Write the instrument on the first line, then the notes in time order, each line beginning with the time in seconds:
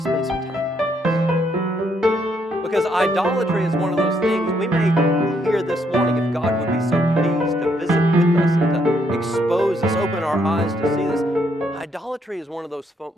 grand piano
0.05 C3 E5
0.30 G5
0.54 E5
0.79 D5
1.05 E3 C5
1.29 B4
1.54 F#3
1.79 G3
2.03 A3 A4
2.51 G4
2.76 A4
3.00 G3 D5
3.24 F#3 C5
3.49 E3
3.73 D3
3.97 F#3 D5
4.22 A3
4.47 F#3
4.72 E3
4.97 D3 B4
5.20 C3
5.45 A4
5.70 C5
5.94 B2 D5
6.43 A2 E5
6.67 B2
6.92 E3 D5
7.16 D3 C5
7.40 B4
7.64 A4
7.89 E3 G4
8.13 F3
8.37 E3
8.61 D3
8.85 C3 A4
9.09 A#2
9.33 A#4
9.59 C5
9.83 A2 C#5
10.33 G2
10.58 A2
10.83 D3 A4
11.09 C#3 A#4
11.35 A4
11.61 C#5